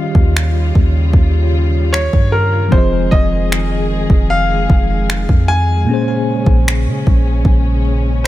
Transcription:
Already playing: C#3 D#3 G3 C#4 F4 G4 D#5 F5
0.15 D#2, kick
0.37 finger snap
0.75 D#2, kick
1.13 D#2, kick
1.93 C#5, finger snap
2.13 G2, kick
2.32 A#4
2.68 F1 D#3 F3 G#3 C4 G#4 C5, kick
2.73 F4 G#4
2.78 D#5
3.11 F1 D#5, kick
3.52 finger snap
4.10 F1, kick
4.30 F5
4.70 F1, kick
5.10 finger snap
5.29 F2, kick
5.48 G#5
5.84 A#2 C#3 A#3 C#4
5.89 C#4 G#4
5.93 C5
6.46 A#1, kick
6.68 finger snap
6.86 C#3
7.07 A#1, kick
7.45 A#1, kick

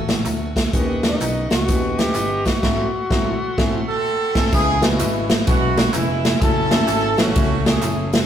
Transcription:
Already playing: A1 A3 E4 F#4 A4 F#5 G#5 E6
0.09 snare, closed hi-hat, tambourine
0.25 D2, clap, closed hi-hat, tambourine
0.56 kick, snare, closed hi-hat, tambourine
0.73 D#2 D#3 B3 C#4 D#4 G4 B4 D#5 F#5 C#6, kick, closed hi-hat, tambourine
1.03 D#4, snare, closed hi-hat, tambourine
1.20 B1, clap, closed hi-hat, tambourine
1.50 C#2 F#4, snare, closed hi-hat, tambourine
1.68 D#2 B3 C#4 D#4 F#4, kick, closed hi-hat, tambourine
1.74 G4
1.98 G4, snare, closed hi-hat, tambourine
2.15 G1, clap, closed hi-hat, tambourine
2.45 F#4, kick, snare, closed hi-hat, tambourine
2.62 G#1 G#2 A3 C4 E4 F#4 A4 E5 F#5 C6, kick, snare, crash
3.10 G#1 G#2 A3 C4 E4 F#4, kick, snare
3.58 G#1 A3 C4 E4 G#4, kick, snare
3.88 C4 F#4 A4
4.35 G#1 A3 C4 E4 G#4, kick, snare, crash
4.52 C#2 C#3 G#3 B3 C#4 E4 G#4, kick, crash, tambourine
4.81 G#3 B3 C#4 D#4 F#4, snare, ride, tambourine
4.88 E4
4.99 G#1, clap, ride, tambourine
5.30 snare, ride, tambourine
5.47 B1 G#3 B3 C#4 E4 F#4, kick, ride, tambourine
5.77 snare, ride, tambourine
5.93 F1 G#3 B3 E4, clap, ride, tambourine
6.25 snare, ride, tambourine
6.40 F#1 A3 C#4 E4 F#4 A4, kick, ride, tambourine
6.70 A3 C#4 E4 F#4 G#4, snare, ride, tambourine
6.77 A4
6.88 G#1, clap, ride, tambourine
7.17 A1 A3 C#4 F#4, snare, ride, tambourine
7.36 C#2 A3 C#4 E4 F#4 C#5, kick, ride, tambourine
7.65 C#4 E4 G#4, snare, ride, tambourine
7.82 F#1, clap, ride, tambourine
8.13 snare, ride, tambourine

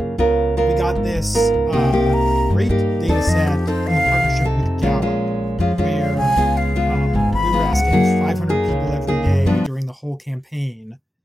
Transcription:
Already playing: C#3 A#3 F4 G#4
0.00 F#2
0.18 C#2 C#3 B3 F4 A#4
0.57 B3 F4 A#4
0.95 G#1 G#2
1.15 G#1
1.34 B3 F4 A#4
1.54 C#2
1.72 C2 C3 A#3 D#4 G4 G5
1.92 A#3 D#4 G4
2.13 A#5
2.50 G2
2.69 G2 A#3 D#4 G4
3.08 D#2 C4 D#4 A4 D5
3.27 F2 F3 D#5
3.47 G4
3.67 C4 D#4 A4 C5
3.87 F5
4.04 C2 C3
4.24 C2
4.44 C4 D#4 A4
4.63 F2
4.81 A#1 A#2 G#3 C#4 F4
5.02 G#3 C#4 F4
5.58 F2 F3 G#3 C#4 F4
5.78 F2 G#3 C#4 F4
6.00 F5
6.17 C2 G#5
6.36 C#2 C#3 G#3 B3 F4
6.57 F5
6.76 G#3 B3 F4
7.13 G#1 G#2 G#5
7.32 G#1 B5
7.53 G#3 B3 F4
7.72 C#2 F#5
7.90 F#2 F#3 A#3 D#4 G#4
8.49 A#3 D#4 G#4
8.68 C#2 C#3
8.87 C#2
9.07 A#3 D#4 G#4
9.26 F#2
9.45 G2 F3 B3 D4

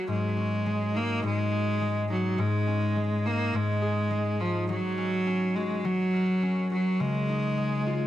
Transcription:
Already playing: F#3 G#3 A#3 C#4 F#4 G#4
0.08 G#2 G#3
0.37 C#4
0.66 G#3
0.94 A#3 D#4
1.24 G#2 G#3
1.52 G#4
1.81 G#3
2.10 F#3 D#4
2.38 G#2 G#3
2.67 C#4
2.96 G#3
3.25 A#3 D#4
3.53 G#2 G#3
3.82 G#4
4.10 G#3
4.40 F3 D#4
4.69 F#3
4.98 C#4
5.27 C#4
5.56 G#3 F#4
5.85 F#3
6.13 A#4
6.43 C#4
6.72 F#3 F#4
7.00 C#3 G#3
7.29 D#4
7.58 G#3
7.86 F4

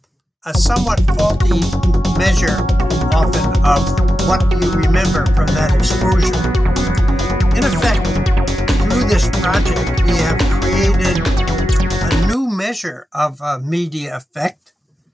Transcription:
0.55 F#3 C#4, kick, closed hi-hat
0.65 F#1, closed hi-hat
0.76 F#1 G3, open hi-hat
0.87 E1, closed hi-hat
0.98 F#3, kick, closed hi-hat
1.08 F#1 F#4, closed hi-hat
1.19 F#1 E3, open hi-hat
1.30 F#1, closed hi-hat
1.40 F#4, kick, closed hi-hat
1.51 F#1 F#3
1.62 F#1, open hi-hat
1.73 F#1, closed hi-hat
1.83 F#3, kick, closed hi-hat
1.94 F#1 F#4, closed hi-hat
2.05 F#1 F#3, open hi-hat
2.15 F#1, closed hi-hat
2.26 F#3, kick, closed hi-hat
2.37 A#1, closed hi-hat
2.48 A#1 G3, open hi-hat
2.58 A#1, closed hi-hat
2.69 F#3, kick, closed hi-hat
2.80 B1 F#4, closed hi-hat
2.90 B1 E3, open hi-hat
3.01 B1, closed hi-hat
3.12 F#4, kick, closed hi-hat
3.23 A#1 F#3
3.33 A#1, open hi-hat
3.44 A#1, closed hi-hat
3.55 F#3, kick, closed hi-hat
3.65 F#1 F#4, closed hi-hat
3.76 F#1 F#3, open hi-hat
3.87 F#1, closed hi-hat
3.98 F#3 B3, kick, closed hi-hat
4.08 F#1, closed hi-hat
4.19 F#1 G3, open hi-hat
4.30 E1, closed hi-hat
4.40 F#3, kick, closed hi-hat
4.51 F#1 F#4, closed hi-hat
4.62 F#1 E3, open hi-hat
4.73 F#1, closed hi-hat
4.83 F#4, kick, closed hi-hat
4.94 F#1 F#3
5.05 F#1, open hi-hat
5.15 F#1, closed hi-hat
5.26 F#3, kick, closed hi-hat
5.37 F#1 F#4, closed hi-hat
5.48 F#1 F#3, open hi-hat
5.58 F#1, closed hi-hat
5.69 F#3, kick, closed hi-hat
5.80 A#1, closed hi-hat
5.90 A#1 G3, open hi-hat
6.01 A#1, closed hi-hat
6.12 F#3, kick, closed hi-hat
6.23 B1 F#4, closed hi-hat
6.33 B1 E3, open hi-hat
6.44 B1, closed hi-hat
6.55 F#4, kick, closed hi-hat
6.65 E1 F#3
6.76 E1 C#4, open hi-hat
6.87 E1, closed hi-hat
6.98 F#3, kick, closed hi-hat
7.08 F#1 C#4, closed hi-hat
7.19 F#1 F#3, open hi-hat
7.30 F#1, closed hi-hat
7.40 F#3 C#4, kick, closed hi-hat
7.51 F#1, closed hi-hat
7.62 F#1 G3, open hi-hat
7.73 E1 E3
7.83 F#3, kick, snare, closed hi-hat
7.94 F#1 F#4, closed hi-hat
8.05 F#1 E3, open hi-hat
8.15 F#1, closed hi-hat
8.26 F#4, kick, closed hi-hat
8.37 F#1 F#3
8.48 F#1, open hi-hat
8.58 F#1, closed hi-hat
8.69 F#3, kick, snare, closed hi-hat
8.80 F#1 F#4, closed hi-hat
8.90 F#1 F#3, open hi-hat
9.01 F#1, closed hi-hat
9.12 F#3, kick, closed hi-hat
9.23 A#1, closed hi-hat
9.33 A#1 G3, open hi-hat
9.44 A#1 E3
9.55 F#3, kick, snare, closed hi-hat
9.65 B1 F#4, closed hi-hat
9.76 B1 E3, open hi-hat
9.87 B1, closed hi-hat
9.98 F#4, kick, closed hi-hat
10.08 A#1 F#3
10.19 A#1, open hi-hat
10.30 A#1, closed hi-hat
10.40 F#3, kick, snare, closed hi-hat
10.51 F#1 F#4, closed hi-hat
10.62 F#1 F#3, open hi-hat
10.73 F#1, closed hi-hat
10.83 F#3 F#4, kick, closed hi-hat
10.94 F#1, closed hi-hat
11.05 F#1 G3, open hi-hat
11.15 E1 E3, closed hi-hat
11.26 F#3, kick, snare, closed hi-hat
11.37 F#1 F#4, closed hi-hat
11.48 F#1 E3, open hi-hat
11.58 F#1, closed hi-hat
11.69 F#4, kick, closed hi-hat
11.80 F#1 F#3
11.90 F#1, open hi-hat
12.01 F#1, closed hi-hat
12.12 F#3, kick, snare, closed hi-hat
12.23 F#1 F#4, closed hi-hat

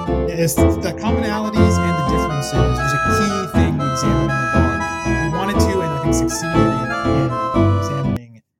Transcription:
0.06 C2 D3 A3 C4 F4
0.56 E2 E3 A3 C4 E4
1.06 E2 E3 A3 C4 E4
1.31 B4 D5
1.44 C5 E5
1.55 F2 C3 F3 A3 C4 F4 C5 F5
2.06 C2 C3 F3 A3 C4 F4
2.29 D#5 F#5
2.54 B1 B2 D#3 A3 B3 F#4
2.78 E5 G#5
3.04 F#1 B2 D#3 A3 B3 F#4
3.30 D#5 F#5
3.54 E2 B2 E3 G#3 B3 E4 E5 G#5
3.79 C5 E5
4.03 B1 B2 E3 G#3 B3 E4
4.29 E5 G#5
4.53 E2 B2 E3 G#3 B3 E4
4.80 G#5 B5
5.04 B1 B2 E3 G#3 B3 E4
5.32 G#4 B4
5.44 B4 D5
5.54 E2 E3 A3 B3 E4 B4 E5
6.04 B1 E3 A3 B3 E4
6.30 E5 G#5
6.35 A5
6.42 E5 G#5
6.53 A1 E3 A3 C4 E4 E5 A5
6.84 G#5
6.90 D5 F5
7.04 E1 E3 A3 C4 E4
7.29 C5 E5
7.54 G1 G3 B3 E4 B4 D5
8.03 G1 G3 B3 E4

